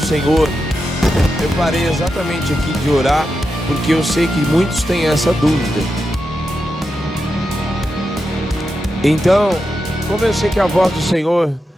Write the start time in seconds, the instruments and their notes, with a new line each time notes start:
Already playing: overdriven electric guitar D#2 A#2 D#3, clean electric guitar A#3 D#4, string machine C#4 F#4 A#4 D#5, lead electric guitar F#5
0.02 picked electric bass D#1, overdriven electric guitar D#2 A#2 D#3 F#3 A#3 D#4, clean electric guitar F#3, snare, open hi-hat
0.35 picked electric bass E1, distorted electric guitar D#2 A#2, overdriven electric guitar D#3 F#3, clean electric guitar A#3, kick, open hi-hat
0.39 overdriven electric guitar A#3 D#4, lead electric guitar A#5
0.52 distorted electric guitar A#2 D#3, overdriven electric guitar D#4
0.56 overdriven electric guitar D#3 F#3 A#3
0.70 picked electric bass F1, overdriven electric guitar F2 C3 F3 G#3 C4 D#4, clean electric guitar F2, string machine D#4 G#4 C5 F5, lead electric guitar C6, kick, crash
1.05 picked electric bass F1, clean electric guitar G#3, lead electric guitar A#5, open hi-hat
1.23 overdriven electric guitar F3 G#3 C4 D#4
1.38 picked electric bass F1, overdriven electric guitar F2 C3 F3 G#3 C4 D#4, clean electric guitar C4, lead electric guitar G#5, snare, open hi-hat
1.54 distorted electric guitar C3 F3
1.72 picked electric bass F1, distorted electric guitar F2 C3, overdriven electric guitar F3 G#3 C4 D#4, clean electric guitar D#4, open hi-hat
1.89 muted overdriven electric guitar stroke, muted distorted electric guitar stroke
2.07 picked electric bass F2, overdriven electric guitar F2 C3 F3, clean electric guitar G#3, lead electric guitar F5, kick, open hi-hat
2.23 distorted electric guitar C3 F3
2.41 picked electric bass F1, distorted electric guitar F2 C3, overdriven electric guitar F3 G#3 C4 D#4, clean electric guitar D#4, open hi-hat
2.58 muted overdriven electric guitar stroke, muted distorted electric guitar stroke, snare
2.73 picked electric bass F1, overdriven electric guitar F2 C3 F3 G#3 C4 D#4, clean electric guitar G#3, snare, open hi-hat
2.78 lead electric guitar G#5
3.08 distorted electric guitar F2 C3, picked electric bass F2, overdriven electric guitar F3 G#3 C4 D#4, clean electric guitar C4, kick, open hi-hat
3.12 distorted electric guitar F3, lead electric guitar D5
3.25 distorted electric guitar C3, overdriven electric guitar F3 G#3 C4 D#4
3.43 picked electric bass A#1, overdriven electric guitar A#2 F3 A#3 D4 F4, clean electric guitar A#2, string machine A#3 D4 F5, kick, open hi-hat
3.76 picked electric bass A#1, clean electric guitar A#3, open hi-hat
3.94 overdriven electric guitar A#3 D4 F4
4.10 picked electric bass A#1, overdriven electric guitar A#2 F3 A#3, clean electric guitar D4, lead electric guitar F5, snare, open hi-hat
4.14 overdriven electric guitar D4 F4
4.26 distorted electric guitar F3 A#3
4.43 picked electric bass A#1, distorted electric guitar A#2, overdriven electric guitar F3 A#3 D4, clean electric guitar F4, open hi-hat
4.48 overdriven electric guitar F4
4.60 muted distorted electric guitar stroke, muted overdriven electric guitar stroke
4.78 picked electric bass A#1, overdriven electric guitar A#2 F3 A#3, clean electric guitar A#3, lead electric guitar D5, kick, open hi-hat
4.94 distorted electric guitar F3 A#3
5.11 picked electric bass A#1, distorted electric guitar A#2, overdriven electric guitar F3 A#3, clean electric guitar F4, open hi-hat
5.15 overdriven electric guitar D4 F4
5.29 muted distorted electric guitar stroke, muted overdriven electric guitar stroke
5.45 picked electric bass A#1, overdriven electric guitar A#2 F3 A#3 D4 F4, clean electric guitar A#3, lead electric guitar B4, snare
5.64 snare
5.79 picked electric bass A#1, distorted electric guitar A#2, overdriven electric guitar F3 A#3 D4 F4, clean electric guitar D4, snare
5.97 distorted electric guitar F3, overdriven electric guitar A#3 D4 F4, snare
6.13 picked electric bass D#1, clean electric guitar D#2, overdriven electric guitar D#2, string machine D#4 A#4 C#5 F#5, lead electric guitar C#5, kick, closed hi-hat
6.48 clean electric guitar D#3, distorted electric guitar D#3, overdriven electric guitar F#3, closed hi-hat
6.81 picked electric bass C#2, clean electric guitar F#3, distorted electric guitar F#3, overdriven electric guitar D#4, lead electric guitar D#5, snare, closed hi-hat
7.15 picked electric bass D#1, clean electric guitar D#3, overdriven electric guitar A#3, lead electric guitar D#5, closed hi-hat
7.48 picked electric bass D#1, distorted electric guitar D#3, clean electric guitar A#3, overdriven electric guitar D#4, closed hi-hat
7.82 clean electric guitar F#3, overdriven electric guitar A#3, kick, closed hi-hat
8.17 picked electric bass D#1, clean electric guitar D#3, overdriven electric guitar F#3, distorted electric guitar D#4, snare, closed hi-hat
8.51 picked electric bass D#1, overdriven electric guitar D#3, clean electric guitar F#3, distorted electric guitar F#3, kick, snare, closed hi-hat
8.68 closed hi-hat
8.84 picked electric bass D#1, clean electric guitar D#2, overdriven electric guitar D#2, kick, closed hi-hat
9.18 clean electric guitar D#3, distorted electric guitar D#3, overdriven electric guitar F#3, closed hi-hat
9.50 picked electric bass D#1, clean electric guitar F#3, distorted electric guitar F#3, overdriven electric guitar D#4, lead electric guitar F#5, snare, closed hi-hat
9.84 picked electric bass D#1, clean electric guitar D#3, overdriven electric guitar A#3, closed hi-hat
10.02 closed hi-hat
10.18 picked electric bass D#1, distorted electric guitar D#3, clean electric guitar A#3, overdriven electric guitar D#4, lead electric guitar A#4, closed hi-hat
10.52 picked electric bass D#1, clean electric guitar F#3, overdriven electric guitar A#3, kick, closed hi-hat
10.69 closed hi-hat
10.85 picked electric bass D#1, clean electric guitar D#3, overdriven electric guitar F#3, distorted electric guitar D#4, snare, closed hi-hat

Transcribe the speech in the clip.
Senhor, eu parei exatamente aqui de orar, porque eu sei que muitos têm essa dúvida. Então, como eu sei que é a voz do Senhor,